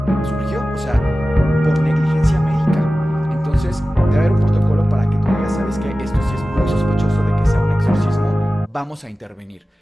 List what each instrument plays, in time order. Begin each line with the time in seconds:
Already playing: fingered electric bass C#2, grand piano C#3 G#3 C#4 D#4 E4 C#5, tonewheel organ C#5 D#5 D#6
0.06 grand piano G#3 C#4 D#4 E4 C#5, horn section G#4, snare, ride
0.51 horn section G#4, ride
0.93 fingered electric bass C#2, horn section C#4 G4 A#4, kick, ride
1.36 fingered electric bass D#2, grand piano D#3 A#3 C#4 D#4 F#4 C#5, tonewheel organ C#5 G5 A#5, kick, ride
1.45 grand piano G4
1.80 ride
2.23 horn section G#4, kick, ride
2.65 grand piano A#3 C#4 D#4 F#4 C#5, snare, ride
2.69 horn section A#3 C#4 G4
2.74 grand piano G4
3.10 ride
3.53 fingered electric bass G1, kick, ride
3.95 fingered electric bass G#1, grand piano G#2 G#3 C4 D#4 F4 C5, tonewheel organ G#4 F5 G#5, kick, ride
4.41 ride
4.84 ride
5.26 fingered electric bass C2, grand piano C3 E3 G#3 C4 A4 D#5, horn section D#4 E4 G#4, tonewheel organ A#5, snare, clap, ride
5.36 grand piano A#4
5.71 horn section A#4, ride
6.14 fingered electric bass F#1, horn section D#4 F4 C5, kick, ride
6.55 fingered electric bass G#1, grand piano G#2 G#3 C4 D#4 F4 C5, tonewheel organ F5 G#5 D#6, kick, ride
7.02 horn section C5, ride
7.45 horn section A#4, kick, ride
7.86 grand piano G#3 C4 D#4 F4 C5, horn section D#4, snare, clap, ride
7.90 horn section C4 G#4
8.32 ride